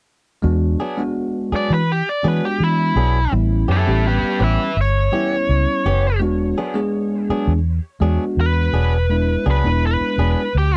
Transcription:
0.42 0.75 E2 medium
0.42 0.78 G#3 medium
0.42 0.79 B3 medium
0.42 0.79 D4 medium
0.42 0.79 F#4 medium
0.80 1.03 F#3 medium
0.80 1.02 B3 medium
0.80 1.02 D4 medium
0.80 1.02 G#4 medium
0.97 1.79 G#3 medium
0.97 1.80 B3 medium
0.97 1.80 D4 medium
0.97 1.80 F#4 medium
1.52 1.75 F#3 soft
1.52 1.75 B3 medium
1.52 1.75 D4 medium
1.52 1.74 G#4 medium
1.52 1.72 D5 medium
1.52 muted fingered electric bass stroke soft
1.70 2.01 E3 medium
1.70 1.90 B4 medium
1.92 2.08 G4 medium
2.09 2.28 D5 medium
2.23 2.40 E3 medium
2.23 2.47 F#3 medium
2.23 2.94 G#3 medium
2.23 2.94 B3 medium
2.23 2.47 B3 medium
2.23 2.95 D4 medium
2.23 2.47 D4 medium
2.23 2.95 F#4 medium
2.23 2.46 G#4 medium
2.28 2.44 B4 medium
2.45 2.61 G4 medium
2.60 2.91 E3 medium
2.60 3.32 E4 medium
2.96 3.27 B1 medium
2.96 3.19 F#3 medium
2.96 3.19 B3 medium
2.96 3.19 D4 medium
2.96 3.18 G#4 medium
3.31 3.63 A1 medium
3.31 3.67 G3 medium
3.31 3.67 B3 medium
3.31 3.68 C#4 medium
3.31 3.68 E4 medium
3.68 3.84 F#2 medium
3.68 3.91 E3 soft
3.68 3.91 B3 medium
3.68 3.91 C#4 medium
3.68 4.06 E4 medium
3.68 3.90 G4 medium
3.68 4.06 A4 medium
3.86 4.18 A1 medium
3.86 4.68 G3 medium
3.86 4.69 B3 medium
3.86 4.69 C#4 medium
3.86 4.69 G4 medium
4.07 4.40 G4 medium
4.07 4.42 B4 medium
4.23 muted fingered electric bass stroke soft
4.40 4.56 A1 medium
4.40 4.63 E3 medium
4.40 4.63 B3 medium
4.40 4.62 C#4 medium
4.40 4.62 G4 medium
4.40 4.76 B4 medium
4.40 4.78 E5 medium
4.77 5.08 G1 medium
4.81 6.20 C#5 medium
5.12 5.36 E3 soft
5.12 5.83 G3 medium
5.12 5.83 B3 medium
5.12 5.36 B3 medium
5.12 5.83 C#4 medium
5.12 5.35 C#4 medium
5.12 5.84 E4 medium
5.12 5.35 G4 medium
5.49 5.65 C#2 medium
5.85 6.21 F#1 medium
5.85 6.09 E3 medium
5.85 6.08 B3 medium
5.85 6.08 C#4 medium
5.85 6.08 G4 medium
6.20 6.52 E1 medium
6.20 6.56 G#3 medium
6.20 6.56 B3 medium
6.20 6.57 D4 medium
6.20 6.57 F#4 medium
6.58 6.80 F#3 medium
6.58 6.80 B3 medium
6.58 6.80 D4 medium
6.58 6.80 G#4 medium
6.74 7.57 G#3 medium
6.74 7.57 B3 medium
6.74 7.57 D4 medium
6.74 7.57 G#4 medium
7.30 7.53 F#3 medium
7.30 7.53 B3 medium
7.30 7.52 D4 medium
7.30 7.52 G#4 medium
7.30 muted fingered electric bass stroke soft
7.47 7.79 E2 medium
8.00 8.17 E2 medium
8.00 8.25 F#3 medium
8.00 8.71 G#3 medium
8.00 8.72 B3 medium
8.00 8.24 B3 medium
8.00 8.72 D4 medium
8.00 8.24 D4 medium
8.00 8.72 F#4 medium
8.00 8.24 G#4 medium
8.37 8.68 E2 medium
8.37 9.45 B4 medium
8.73 9.35 E1 medium
8.73 8.97 F#3 medium
8.73 8.97 B3 medium
8.73 8.96 D4 medium
8.73 8.96 G#4 medium
9.10 9.45 G#3 medium
9.10 9.45 B3 medium
9.10 9.46 D4 medium
9.10 9.46 E4 medium
9.46 9.62 C#2 medium
9.46 9.69 F#3 medium
9.46 9.69 B3 medium
9.46 9.68 D4 medium
9.46 9.68 G#4 medium
9.51 9.84 B4 medium
9.64 9.95 E1 medium
9.64 10.46 G#3 medium
9.64 10.46 B3 medium
9.64 10.47 D4 medium
9.64 10.47 E4 medium
9.87 10.55 B4 medium
10.01 muted fingered electric bass stroke soft
10.18 10.34 E1 medium
10.18 10.42 F#3 soft
10.18 10.41 B3 medium
10.18 10.41 D4 medium
10.18 10.41 G#4 medium
10.55 10.77 D2 loud
10.55 10.75 G4 medium

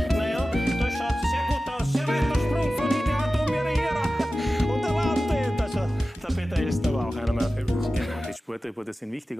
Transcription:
0.09 0.25 D#2 loud
0.09 0.42 A#3 medium
0.09 0.43 C#4 medium
0.09 0.43 E4 medium
0.09 0.43 G4 medium
0.09 0.55 E5 medium
0.09 kick loud
0.09 ride medium
0.38 0.53 D#2 medium
0.38 hi-hat pedal medium
0.38 ride medium
0.53 0.80 A#1 medium
0.53 1.38 A#3 medium
0.53 1.38 C#4 medium
0.53 1.38 E4 medium
0.53 1.39 A#4 medium
0.53 0.96 G5 loud
0.53 ride medium
0.67 snare medium
0.67 ride medium
0.82 1.08 D#2 medium
0.82 kick medium
0.95 1.23 G#5 medium
0.95 hi-hat pedal medium
0.95 ride medium
1.10 muted upright bass stroke soft
1.10 kick medium
1.10 snare soft
1.10 ride medium
1.23 1.49 D#2 medium
1.23 1.77 A#5 loud
1.23 ride medium
1.51 kick medium
1.51 hi-hat pedal medium
1.51 ride medium
1.66 muted upright bass stroke soft
1.66 ride medium
1.79 2.19 C#3 medium
1.79 ride medium
1.95 snare loud
2.06 2.29 A#3 medium
2.06 2.29 C#4 medium
2.06 2.29 E4 medium
2.06 2.30 G4 medium
2.06 2.36 A#4 loud
2.06 hi-hat pedal medium
2.06 ride medium
2.22 2.34 A#1 medium
2.22 kick medium
2.22 snare soft
2.34 2.65 G#1 medium
2.34 2.67 G#3 medium
2.34 2.67 B3 medium
2.34 2.68 D#4 medium
2.34 2.68 F4 medium
2.34 2.80 B4 medium
2.34 kick loud
2.34 ride medium
2.62 2.77 D#2 medium
2.62 hi-hat pedal medium
2.62 ride medium
2.77 2.90 G#2 medium
2.77 3.62 A#3 medium
2.77 3.63 B3 medium
2.77 3.63 D#4 medium
2.77 3.63 F4 medium
2.77 3.21 C#5 medium
2.77 ride medium
2.90 muted upright bass stroke soft
2.90 snare loud
2.90 ride medium
3.06 3.44 G#1 medium
3.06 kick medium
3.19 3.49 D#5 medium
3.19 snare soft
3.19 hi-hat pedal medium
3.19 ride medium
3.34 kick medium
3.34 snare soft
3.47 3.74 C#2 medium
3.47 3.76 B4 loud
3.47 ride medium
3.75 4.33 A#4 medium
3.75 muted upright bass stroke soft
3.75 kick medium
3.75 hi-hat pedal medium
3.75 ride medium
3.91 4.03 G#2 medium
4.04 4.44 D#2 medium
4.04 snare soft
4.04 ride medium
4.19 snare loud
4.31 4.53 A#3 medium
4.31 4.53 B3 medium
4.31 4.54 D#4 medium
4.31 6.29 G#4 medium
4.31 4.54 G#4 medium
4.31 hi-hat pedal medium
4.31 ride medium
4.47 4.59 D#2 medium
4.47 kick medium
4.59 4.74 G#1 loud
4.59 4.92 A#3 medium
4.59 4.92 B3 medium
4.59 4.92 D#4 medium
4.59 4.93 F4 medium
4.59 kick loud
4.59 ride medium
4.88 5.02 G#1 medium
4.88 hi-hat pedal medium
4.88 ride medium
5.03 5.29 D#2 medium
5.03 5.88 A#3 medium
5.03 5.88 B3 medium
5.03 5.88 D#4 medium
5.03 5.88 F4 medium
5.03 ride medium
5.16 snare loud
5.16 ride medium
5.31 5.57 G#1 medium
5.31 kick medium
5.43 hi-hat pedal medium
5.43 ride medium
5.58 muted upright bass stroke soft
5.58 kick medium
5.58 ride medium
5.72 5.99 G#1 medium
5.72 ride medium
5.87 snare soft
6.00 kick medium
6.00 hi-hat pedal medium
6.00 ride medium
6.15 muted upright bass stroke soft
6.15 ride medium
6.29 6.69 F2 medium
6.29 snare medium
6.56 6.78 A#3 medium
6.56 6.78 B3 medium
6.56 6.78 D#4 medium
6.56 6.79 G#4 medium
6.56 kick medium
6.56 hi-hat pedal medium
6.71 6.84 G#1 medium
6.71 floor tom medium
6.84 6.98 G#1 medium
6.84 7.48 A#3 medium
6.84 7.48 B3 medium
6.84 7.48 D#4 medium
6.84 7.49 F#4 medium
6.84 kick loud
6.84 hi-hat pedal medium
6.84 ride medium
7.01 7.26 D#2 medium
7.11 hi-hat pedal medium
7.11 ride medium
7.27 7.39 G#1 medium
7.27 7.41 D5 medium
7.27 kick medium
7.40 7.67 G#1 medium
7.40 7.56 D#5 medium
7.40 snare loud
7.40 hi-hat pedal medium
7.40 ride medium
7.57 7.69 F#4 soft
7.68 7.94 G#1 medium
7.68 8.22 A#3 medium
7.68 8.22 B3 medium
7.68 8.22 D#4 medium
7.68 8.22 F4 medium
7.68 7.83 A#4 medium
7.68 kick medium
7.68 hi-hat pedal medium
7.68 ride medium
7.83 7.97 D#5 medium
7.83 ride medium
7.96 8.23 D#2 medium
7.96 8.12 C#5 medium
7.96 kick medium
7.96 hi-hat pedal medium
7.96 ride medium
8.12 8.25 F5 medium
8.24 8.36 D#5 medium
8.24 hi-hat pedal medium
8.24 ride medium

